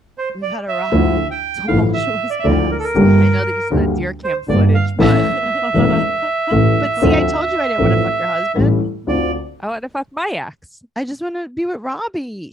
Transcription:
0.18 bandoneon C5
0.42 bandoneon D5
0.68 bandoneon E5
0.92 grand piano D2 D3 F3 A3 E4, double bass D2
1.31 bandoneon G5
1.68 grand piano A1 A2 D3 F3 A3 E4, double bass A1, bandoneon F5
1.94 bandoneon E5
2.30 bandoneon D5
2.39 bandoneon E5
2.44 grand piano D2 D3 F3 A3 E4, double bass D2, bandoneon D5
2.71 bandoneon A#4
2.79 bandoneon A4
2.84 bandoneon A#4
2.95 double bass G1, grand piano G1 G2 D3 G3 A#3 G4
3.71 double bass D2, grand piano D2 D3 G3 A#3 G4
4.24 bandoneon C5
4.48 double bass G1, grand piano G1 G2 D3 G3 A#3 G4, bandoneon D5
4.75 bandoneon F5
4.99 double bass A1, grand piano A1 A2 E3 A3 C#4 A4, bandoneon E5
5.74 grand piano E1 E2 E3 A3 C#4 A4, double bass E1
6.51 double bass A1, grand piano A1 A2 E3 A3 C#4 A4
7.02 double bass D2, grand piano D2 D3 F3 C4 D4 A4
7.78 double bass A1, grand piano A1 A2 F3 C4 D4 A4
8.55 grand piano A1 A2 G3 C#4 E4 A4, double bass A1
9.07 double bass D2, grand piano D2 C4 D4 F4, bandoneon D5

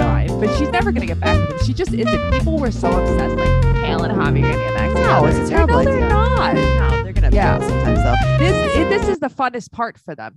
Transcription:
Already playing: trumpet D4
0.01 upright bass C2, ride
0.27 upright bass A#1, grand piano G3 C4 F4 A4, hi-hat pedal, ride
0.38 snare
0.44 trumpet D5, snare, ride
0.54 upright bass D2, trumpet C5, ride
0.72 trumpet A#4
0.80 upright bass D#2, hi-hat pedal, ride
0.97 snare
1.06 upright bass F2, ride
1.24 grand piano F3 A#3 D#4 G4, trumpet D#5
1.33 upright bass G2, trumpet D5, hi-hat pedal, ride
1.49 trumpet C5, muted upright bass stroke, ride
1.60 upright bass A2, ride
1.77 muted upright bass stroke
1.87 upright bass A#2, hi-hat pedal, ride
2.02 trumpet D#5, ride
2.13 upright bass G2, trumpet D5, ride
2.22 upright bass F2
2.30 upright bass C2, trumpet C5, kick
2.39 upright bass D2, hi-hat pedal, ride
2.56 snare
2.66 upright bass A#1, ride
2.75 snare
2.83 grand piano G3 C4 F4 A4, trumpet A#4, snare
2.92 upright bass A1, trumpet C5, hi-hat pedal, ride
3.08 grand piano F3 A#3 D#4 G4, kick, ride
3.18 upright bass G1, ride
3.37 trumpet C5
3.45 upright bass F1, hi-hat pedal, ride
3.62 trumpet A#4, kick, ride
3.72 upright bass A1, trumpet A#4
3.88 grand piano G3 C4 F4 A4
3.98 upright bass A#1, hi-hat pedal, ride
4.15 grand piano F3 A#3 D#4 G4
4.24 upright bass C2, ride
4.43 trumpet A#4
4.50 upright bass A#1, trumpet C5, hi-hat pedal, ride
4.68 ride
4.77 upright bass D2, ride
4.94 grand piano G3 C4 F4 A4, trumpet C5
5.04 upright bass C2, hi-hat pedal, ride
5.20 grand piano F3 A#3 D#4 G4, trumpet A#4, ride
5.31 upright bass F2, trumpet A#4, ride
5.57 upright bass D#2, hi-hat pedal, ride
5.73 grand piano F3 A#3 D#4 G#4, ride
5.83 upright bass F2, ride
6.00 trumpet A#4, kick
6.09 upright bass C#2, hi-hat pedal, ride
6.14 trumpet C5
6.26 ride
6.36 upright bass D#2, ride
6.52 grand piano D#3 G#3 C#4 G4, trumpet C5
6.63 upright bass C2, hi-hat pedal, ride
6.78 trumpet A#4, ride
6.89 upright bass G#1, trumpet A#4, ride
7.16 upright bass G1, hi-hat pedal, ride
7.32 snare, ride
7.42 upright bass F1, grand piano G3 C4 F4 A#4, trumpet D#5, ride
7.60 trumpet G#4
7.68 upright bass C2, trumpet C5, snare, hi-hat pedal, ride
7.85 grand piano F3 A#3 D#4 G#4, trumpet D#5, kick, ride
7.95 upright bass G#1, trumpet F5, ride
8.12 trumpet G5
8.21 upright bass C2, trumpet D#5, hi-hat pedal, ride
8.38 trumpet C#5, ride
8.48 upright bass D#2, grand piano F3 A#3 D#4 G#4, trumpet D#5, ride
8.67 trumpet C#5
8.74 upright bass F2, grand piano G3 C4 F4 A#4, hi-hat pedal, ride
8.79 trumpet C5
8.91 trumpet A#4, ride
9.01 upright bass D#2, trumpet G#4, snare, ride

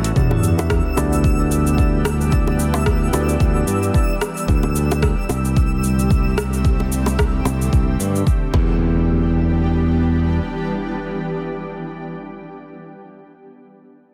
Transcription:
Already playing: fingered electric bass A1, ambient pad D3 F#3 A3 B3 F#4, synth texture E6
0.04 closed hi-hat, cabasa
0.15 fingered electric bass E2, ambient pad E3 G3 B3 D4 G4, tine electric piano B3 D4 E4 G4 D5, synth texture E6, kick, sub drop, cabasa
0.31 high bongo
0.43 cabasa
0.57 tine electric piano B3 D4 E4 G4 E5, high bongo, cabasa
0.70 kick, cross-stick, cabasa
0.96 fingered electric bass D2, tine electric piano B3 D4 E4 G4 D5, high bongo, cabasa
1.13 cabasa
1.24 kick, cabasa
1.38 tine electric piano B3 D4 E4 G4 D5
1.51 cabasa
1.67 cabasa
1.77 tine electric piano B3 D4 E4 G4 D5, kick, cabasa
2.05 cross-stick, high bongo, cabasa
2.21 cabasa
2.31 tine electric piano B3 D4 E4 G4 D5, kick, cabasa
2.47 high bongo
2.60 cabasa
2.73 tine electric piano B3 D4 E4 G4 E5, high bongo, cabasa
2.86 kick, cross-stick, cabasa
3.12 fingered electric bass D2, tine electric piano B3 D4 E4 G4 D5, high bongo, cabasa
3.29 cabasa
3.40 fingered electric bass D2, kick, cabasa
3.54 tine electric piano B3 D4 E4 G4 D5
3.67 fingered electric bass G2, cabasa
3.83 cabasa
3.93 tine electric piano B3 D4 E4 G4 D5, kick, cabasa
4.21 cross-stick, high bongo, cabasa
4.37 cabasa
4.48 fingered electric bass D2, ambient pad D3 A3 C4 G4, kick, cabasa
4.63 high bongo
4.76 cabasa
4.91 high bongo, cabasa
5.02 kick, cross-stick, cabasa
5.29 fingered electric bass C2, high bongo, cabasa
5.45 cabasa
5.57 kick, cabasa
5.84 cabasa
5.99 cabasa
6.11 kick, cabasa
6.38 cross-stick, high bongo, cabasa
6.53 cabasa
6.65 kick, cabasa
6.80 high bongo
6.92 cabasa
7.06 high bongo, cabasa
7.19 kick, cross-stick, cabasa
7.45 fingered electric bass C2, high bongo, cabasa
7.62 cabasa
7.73 fingered electric bass C2, kick, cabasa
8.00 fingered electric bass G2, cabasa
8.15 cabasa
8.27 kick, cabasa
8.54 fingered electric bass E2, ambient pad E3 G3 B3 D4 G4, kick, high bongo, impact

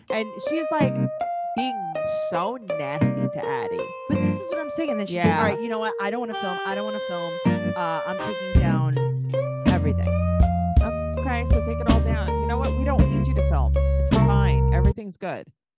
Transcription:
0.10 clean electric guitar C5
0.47 clean electric guitar D#5
0.81 clean electric guitar C3 G3 A#3 D#4
1.21 clean electric guitar F5
1.58 clean electric guitar G5
1.95 clean electric guitar D#5
2.34 clean electric guitar C5
2.70 clean electric guitar D5
3.01 clean electric guitar C3 G3 A#3 D#4
3.43 clean electric guitar A#4
3.79 clean electric guitar C5
4.12 clean electric guitar G2 F3 A#3 D4 C5
4.52 clean electric guitar D5
4.88 clean electric guitar D5
5.24 clean electric guitar G2 F3 A#3 D4 A#4
6.34 harmonica G4
6.72 harmonica C5
7.46 clean electric guitar G2 F3 A#3 D4, harmonica F4 A#4 D5
8.19 harmonica D#4 G4 C5
8.55 upright bass C3, clean electric guitar C3 G3 A#3 D#4, kick, closed hi-hat
8.92 closed hi-hat
8.97 clean electric guitar A#4
9.29 closed hi-hat
9.34 clean electric guitar D5
9.66 upright bass F2, clean electric guitar C3 G3 A#3 D#4, snare, closed hi-hat
10.03 clean electric guitar D#5, closed hi-hat
10.40 clean electric guitar F5, kick, closed hi-hat
10.76 upright bass D#2, kick, closed hi-hat
10.81 clean electric guitar D#5
11.13 closed hi-hat
11.17 clean electric guitar C5
11.50 clean electric guitar D5, kick, closed hi-hat
11.88 upright bass D2, clean electric guitar C3 G3 A#3 D#4, snare, closed hi-hat
12.24 clean electric guitar A#4, closed hi-hat
12.62 clean electric guitar C5, snare, closed hi-hat
12.99 upright bass C#2, clean electric guitar C#3 G3 A#3 E4 C5, kick, closed hi-hat
13.36 clean electric guitar C#5, closed hi-hat
13.74 clean electric guitar C#5, closed hi-hat
14.11 upright bass C2, clean electric guitar C#3 G3 A#3 E4 A#4, snare, closed hi-hat
14.48 closed hi-hat
14.85 kick, closed hi-hat

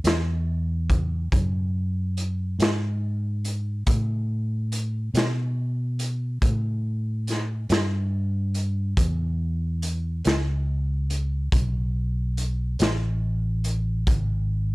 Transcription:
0.04 fingered electric bass E2, snare, closed hi-hat
0.90 kick, closed hi-hat
1.32 fingered electric bass F#2, kick, closed hi-hat
2.17 closed hi-hat
2.59 fingered electric bass G#2, snare, closed hi-hat
3.45 closed hi-hat
3.87 fingered electric bass A2, kick, closed hi-hat
4.72 closed hi-hat
5.14 fingered electric bass B2, snare, closed hi-hat
5.99 closed hi-hat
6.42 fingered electric bass A2, kick, closed hi-hat
7.27 snare, closed hi-hat
7.69 fingered electric bass G2, snare, closed hi-hat
8.54 closed hi-hat
8.97 fingered electric bass E2, kick, closed hi-hat
9.82 closed hi-hat
10.25 fingered electric bass C#2, snare, closed hi-hat
11.10 closed hi-hat
11.52 fingered electric bass B1, kick, closed hi-hat
12.37 closed hi-hat
12.79 fingered electric bass A1, snare, closed hi-hat
13.64 closed hi-hat
14.07 fingered electric bass G#1, kick, closed hi-hat

